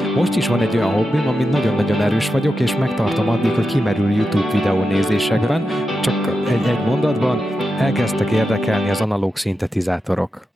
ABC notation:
X:1
M:4/4
L:1/8
Q:1/4=159
K:Glyd
V:1 name="Clean electric guitar"
[G,,D,G,B,DG]2 [G,,D,G,B,DG] [A,,E,A,CA] [E,A,CA] [A,CA] [E,A,CA]2 | [G,,D,G,B,DG]2 [G,,D,G,B,DG] [G,B,DG]3 [G,B,DG] [G,B,DG] | [E,,B,,E,G,B,G]2 [E,,B,,E,G,B,G] [E,G,B,G]3 [E,G,B,G] [D,A,DF] | [D,A,DF]2 [D,A,DF] [A,DF]3 [D,A,DF] [G,,D,G,B,DG] |
[G,,D,G,B,DG]2 [G,,D,G,B,DG] [D,F,A,DF]3 [F,A,DF] [A,DF] | [G,,D,G,B,DG]2 [G,,D,G,B,DG] [G,B,DG] [G,B,DG]2 [G,B,DG] [G,B,DG] |]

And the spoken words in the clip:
Most is van egy olyan hobbim, amit nagyon-nagyon erős vagyok, és megtartom addig, hogy kimerül YouTube videó nézésekben. Csak egy, egy mondatban elkezdtek érdekelni az analóg szintetizátorok.